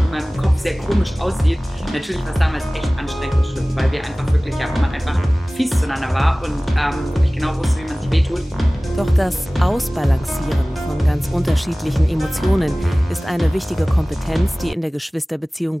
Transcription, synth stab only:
3.08 3.23 F3 medium
3.08 3.23 C4 medium
3.08 3.23 F4 medium
3.08 3.23 C5 loud
5.00 5.45 F3 medium
5.00 5.45 C4 medium
5.00 5.45 F4 medium
5.00 5.45 C5 loud
5.48 5.63 F3 medium
5.48 5.63 C4 medium
5.48 5.63 F4 medium
5.48 5.63 C5 medium
6.92 7.07 F3 medium
6.92 7.07 C4 medium
6.92 7.07 F4 medium
6.92 7.07 C5 loud
8.84 9.29 F3 medium
8.84 9.29 C4 medium
8.84 9.29 F4 medium
8.84 9.29 C5 loud
9.70 10.73 F3 loud
9.70 10.73 C4 medium
9.70 10.73 F4 medium
9.70 10.73 C5 loud
10.76 10.91 F3 medium
10.76 10.91 C4 medium
10.76 10.91 F4 medium
10.76 10.91 C5 loud
12.68 13.13 F3 medium
12.68 13.13 C4 medium
12.68 13.13 F4 medium
12.68 13.13 C5 loud
13.16 13.31 F3 medium
13.16 13.31 C4 medium
13.16 13.31 F4 medium
13.16 13.31 C5 medium
14.60 14.73 F3 medium
14.60 14.73 C4 medium
14.60 14.73 F4 medium
14.60 14.73 C5 loud

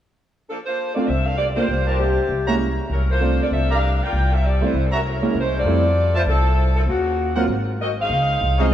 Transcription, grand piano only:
0.96 1.07 A3 medium
0.96 1.07 C4 medium
0.96 1.07 D4 soft
0.96 1.07 F4 medium
1.56 1.68 A3 soft
1.56 1.68 A#3 soft
1.56 1.68 D4 soft
1.56 1.68 F4 medium
2.47 2.59 G#3 soft
2.47 2.59 A#3 soft
2.47 2.59 C#4 soft
2.47 2.59 E4 medium
3.21 3.66 A3 soft
3.21 3.66 C4 soft
3.21 3.67 D4 soft
3.21 3.67 F4 medium
4.61 4.73 G3 medium
4.61 4.73 A3 soft
4.61 4.73 C4 soft
4.61 4.73 E4 medium
5.22 5.34 G#3 soft
5.22 5.34 A#3 soft
5.22 5.34 C#4 soft
5.22 5.34 E4 medium
5.66 5.83 G3 soft
5.66 5.83 A3 soft
5.66 5.83 C4 soft
5.66 5.83 E4 medium
7.36 7.48 F#3 medium
7.36 7.48 A#3 soft
7.36 7.48 C4 soft
7.36 7.48 F4 medium
8.60 8.71 G#3 medium
8.60 8.71 C4 soft
8.60 8.71 D#4 soft
8.60 8.71 F4 medium

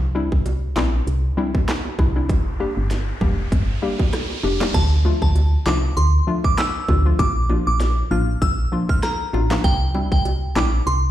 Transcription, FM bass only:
0.00 0.24 C2 loud
0.32 0.68 C2 medium
0.76 1.01 A#1 medium
1.07 1.32 C2 loud
1.99 2.31 C2 loud
2.29 2.69 G1 loud
2.77 3.13 G1 loud
3.21 3.46 F1 loud
3.52 3.77 G1 loud
4.44 4.69 F1 medium
4.74 5.14 D2 loud
5.22 5.58 D2 loud
5.66 5.91 C2 medium
5.97 6.22 D2 loud
6.88 7.14 D2 loud
7.19 7.58 A#1 loud
7.67 8.03 A#1 medium
8.11 8.36 A1 loud
8.42 8.67 A#1 loud
9.34 9.59 A1 medium
9.64 10.03 C2 loud
10.12 10.48 C2 medium
10.56 10.81 A#1 loud
10.87 11.10 C2 loud

